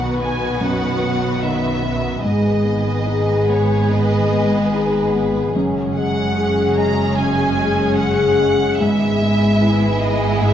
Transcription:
0.00 0.56 B1 soft
0.00 2.20 B1 soft
0.00 0.59 B2 soft
0.00 2.20 B2 soft
0.00 2.20 D#3 soft
0.00 0.87 F#3 soft
0.00 0.20 B3 soft
0.00 0.32 B3 soft
0.00 2.21 B3 soft
0.00 0.44 D#4 soft
0.00 0.29 F#4 soft
0.00 2.20 F#4 soft
0.00 1.41 B4 soft
0.00 2.20 B4 soft
0.00 0.15 F#5 medium
0.20 0.85 B3 soft
0.20 0.60 G#5 medium
0.33 1.96 B3 soft
0.60 1.26 F#2 soft
0.60 2.27 B2 soft
0.60 1.43 F#5 medium
0.88 2.27 F#3 soft
1.02 1.67 B3 soft
1.42 2.08 D#3 soft
1.42 5.32 B4 soft
1.42 2.25 E5 medium
1.82 2.24 B3 soft
1.97 2.78 B3 soft
2.23 5.51 G#1 soft
2.23 3.86 G#2 soft
2.23 5.51 G#2 soft
2.23 3.90 G#2 soft
2.23 5.51 G#3 soft
2.23 5.51 B3 soft
2.23 5.51 G#4 soft
2.23 5.50 B4 soft
2.23 3.46 D#5 medium
2.53 4.17 D#3 soft
2.65 3.32 B3 soft
2.79 3.34 B3 soft
3.07 3.74 D#4 soft
3.07 4.72 G#4 soft
3.35 4.44 B3 soft
3.49 4.15 B3 soft
3.49 3.91 C#5 soft
3.62 5.26 G#3 soft
3.91 5.58 G#2 soft
3.91 4.57 D#3 soft
3.91 5.14 D#5 medium
4.19 5.58 D#3 soft
4.32 4.98 B3 soft
4.45 4.98 B3 soft
4.73 5.39 D#4 soft
4.73 6.34 G#4 soft
4.99 5.58 B3 soft
5.15 5.55 B3 soft
5.27 6.89 G#3 soft
5.54 8.80 F#1 soft
5.54 7.17 F#2 soft
5.54 8.80 F#2 soft
5.54 7.14 F#2 soft
5.54 8.76 G#3 medium
5.54 8.76 C#4 medium
5.54 8.76 G#4 soft
5.82 7.44 C#3 soft
5.96 6.61 G#3 soft
5.96 6.73 F#5 medium
6.08 6.62 C#4 soft
6.36 7.98 G#4 soft
6.36 7.02 G#4 soft
6.63 7.70 C#4 soft
6.77 7.42 G#3 soft
6.77 7.17 A#5 medium
6.90 8.53 G#3 soft
7.16 8.83 F#2 soft
7.16 7.83 C#3 soft
7.16 7.98 G#5 medium
7.45 8.83 C#3 soft
7.58 8.23 G#3 soft
7.71 8.25 C#4 soft
7.96 10.53 G#4 soft
7.96 8.64 G#4 soft
7.96 8.77 F#5 medium
8.26 8.83 C#4 soft
8.40 8.80 G#3 soft
8.54 9.06 G#3 soft
8.78 10.53 G#1 soft
8.78 10.53 G#2 medium
8.78 10.39 G#2 soft
8.78 10.37 G#2 medium
8.78 10.53 G#3 medium
8.78 10.53 B3 medium
8.78 10.53 E4 medium
8.78 10.53 G#4 medium
8.78 10.00 E5 medium
9.07 10.53 G#3 soft
9.21 9.85 G#3 soft
9.33 9.87 E4 soft
9.61 10.25 E4 soft
9.61 10.53 B4 soft
9.88 10.53 E4 soft
10.01 10.53 G#3 soft
10.01 10.41 D#5 medium
10.15 10.53 B3 soft
10.40 10.53 G#2 medium
10.40 10.53 G#2 soft
10.40 10.53 E5 medium

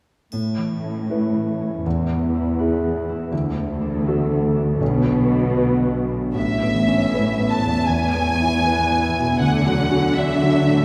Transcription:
0.32 1.88 A2 soft
0.32 1.81 A2 soft
0.32 triangle soft
0.57 1.34 E3 soft
0.84 1.59 C#4 soft
1.10 1.81 E4 soft
1.10 2.58 B4 soft
1.10 1.82 B4 soft
1.35 1.84 E3 soft
1.60 1.88 C#4 soft
1.85 3.32 E2 soft
1.85 3.29 E2 soft
1.85 3.35 E3 soft
2.10 2.83 B3 soft
2.35 3.07 E4 soft
2.59 3.29 E4 soft
2.59 3.28 G#4 soft
2.59 3.35 B4 soft
2.84 3.35 B3 soft
3.09 3.35 E4 soft
3.32 4.77 D2 soft
3.32 4.81 D2 soft
3.32 4.84 D3 soft
3.57 4.30 A3 soft
3.81 4.54 D4 soft
4.07 4.78 F#4 soft
4.07 4.84 A4 soft
4.07 4.78 A4 soft
4.31 4.84 A3 soft
4.56 5.30 D4 soft
4.80 6.32 B1 soft
4.80 6.38 B2 soft
4.80 6.15 B2 soft
5.05 5.81 F#3 soft
5.32 6.08 D4 soft
5.55 6.32 F#4 soft
5.55 7.49 B4 soft
5.55 6.32 B4 soft
5.82 6.38 F#3 soft
6.09 6.38 D4 soft
6.35 7.84 A1 soft
6.35 7.91 A2 soft
6.35 7.85 A2 soft
6.35 7.47 E5 soft
6.62 7.03 B3 soft
6.73 7.87 E3 soft
6.88 7.29 C#4 soft
7.11 7.91 C#4 soft
7.11 7.54 B4 soft
7.39 7.79 B3 soft
7.50 8.63 B4 soft
7.50 7.88 A5 soft
7.65 7.88 E2 soft
7.88 9.40 E2 soft
7.88 9.37 E2 soft
7.88 9.43 E3 soft
7.88 9.40 G#5 soft
8.15 8.55 B3 soft
8.26 9.44 B3 soft
8.40 8.80 E4 soft
8.64 9.43 B4 soft
8.64 9.06 B4 soft
8.92 9.32 B3 soft
9.01 9.43 E5 soft
9.18 9.42 B2 soft
9.39 10.84 D2 soft
9.39 10.84 D3 soft
9.39 10.14 F#5 soft
9.67 10.07 F#3 soft
9.78 10.84 D4 soft
9.91 10.31 F#4 soft
10.16 10.84 F#4 soft
10.16 10.57 D5 soft
10.16 10.84 E5 soft
10.42 10.82 F#3 soft
10.53 10.84 D5 soft
10.68 10.84 A2 soft

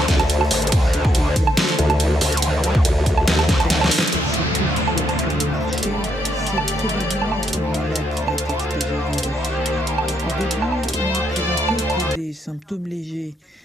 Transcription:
0.00 4.09 D3 medium
0.00 4.09 A3 medium
0.00 4.09 A4 medium
0.00 4.11 C5 medium
0.08 0.49 D2 loud
0.08 kick medium
0.08 snare medium
0.08 closed hi-hat medium
0.19 closed hi-hat soft
0.19 low woodblock medium
0.30 closed hi-hat medium
0.30 ride soft
0.41 low woodblock medium
0.51 0.71 A1 medium
0.51 open hi-hat loud
0.62 closed hi-hat soft
0.67 closed hi-hat medium
0.72 1.34 D2 loud
0.72 kick loud
0.72 closed hi-hat medium
0.72 ride medium
0.93 closed hi-hat medium
1.05 kick loud
1.15 closed hi-hat medium
1.15 ride soft
1.36 kick medium
1.36 closed hi-hat medium
1.47 low woodblock medium
1.57 snare loud
1.57 closed hi-hat medium
1.57 ride medium
1.69 closed hi-hat soft
1.78 2.19 D2 loud
1.78 closed hi-hat medium
1.90 closed hi-hat soft
1.90 low woodblock medium
2.00 closed hi-hat medium
2.00 ride medium
2.21 2.83 D2 loud
2.21 open hi-hat loud
2.32 closed hi-hat soft
2.37 closed hi-hat medium
2.42 closed hi-hat medium
2.42 ride medium
2.64 closed hi-hat medium
2.75 kick loud
2.85 3.26 D2 loud
2.85 closed hi-hat medium
2.85 ride soft
3.06 kick medium
3.06 closed hi-hat medium
3.17 low woodblock medium
3.27 3.47 D#2 loud
3.27 snare loud
3.27 closed hi-hat medium
3.27 ride medium
3.39 closed hi-hat soft
3.39 low woodblock medium
3.49 3.90 D2 loud
3.49 kick medium
3.49 snare medium
3.49 closed hi-hat medium
3.60 closed hi-hat soft
3.60 low woodblock medium
3.70 snare medium
3.70 closed hi-hat medium
3.70 ride medium
3.81 snare medium
3.81 low woodblock medium
3.91 open hi-hat loud
3.98 snare loud
4.02 closed hi-hat medium
4.08 closed hi-hat medium
4.13 5.81 D2 medium
4.13 9.19 D3 medium
4.13 9.19 A3 medium
4.13 5.81 F4 medium
4.13 5.81 C5 medium
4.13 closed hi-hat medium
4.13 downlifter medium
4.34 closed hi-hat medium
4.55 closed hi-hat medium
4.76 closed hi-hat medium
4.88 low woodblock medium
4.98 closed hi-hat medium
5.09 closed hi-hat soft
5.09 low woodblock soft
5.19 closed hi-hat soft
5.30 closed hi-hat soft
5.40 closed hi-hat medium
5.73 closed hi-hat soft
5.78 closed hi-hat medium
5.83 7.51 G1 medium
5.83 7.51 G4 medium
5.83 7.51 D5 medium
5.83 closed hi-hat medium
6.04 closed hi-hat medium
6.25 closed hi-hat medium
6.47 closed hi-hat medium
6.58 low woodblock medium
6.68 closed hi-hat medium
6.79 closed hi-hat soft
6.89 closed hi-hat medium
7.00 closed hi-hat soft
7.11 closed hi-hat medium
7.22 low woodblock medium
7.32 low woodblock soft
7.43 closed hi-hat soft
7.48 closed hi-hat medium
7.53 9.21 D2 medium
7.53 9.22 F4 medium
7.53 10.90 C5 medium
7.53 closed hi-hat medium
7.74 closed hi-hat medium
7.96 closed hi-hat medium
8.17 closed hi-hat soft
8.28 low woodblock medium
8.38 closed hi-hat medium
8.49 closed hi-hat soft
8.49 low woodblock soft
8.59 closed hi-hat soft
8.71 closed hi-hat soft
8.81 closed hi-hat medium
9.13 closed hi-hat soft
9.18 closed hi-hat medium
9.23 10.91 C2 medium
9.23 10.92 D#3 medium
9.23 10.92 A#3 medium
9.23 10.92 G4 medium
9.23 closed hi-hat medium
9.45 closed hi-hat medium
9.66 closed hi-hat medium
9.87 closed hi-hat soft
9.98 low woodblock medium
10.08 closed hi-hat medium
10.20 closed hi-hat soft
10.30 closed hi-hat soft
10.41 closed hi-hat soft
10.51 closed hi-hat medium
10.62 low woodblock medium
10.72 low woodblock soft
10.83 closed hi-hat soft
10.88 closed hi-hat medium
10.93 12.15 D2 medium
10.93 12.15 D3 medium
10.93 12.15 A3 medium
10.93 12.15 F4 medium
10.93 12.15 C5 medium
10.93 11.30 C5 medium
10.93 closed hi-hat medium
11.15 closed hi-hat soft
11.36 11.73 D5 medium
11.36 closed hi-hat medium
11.57 closed hi-hat soft
11.69 low woodblock medium
11.79 12.15 C5 medium
11.79 closed hi-hat medium
11.90 closed hi-hat soft
11.90 low woodblock medium
12.00 closed hi-hat soft
12.11 closed hi-hat soft

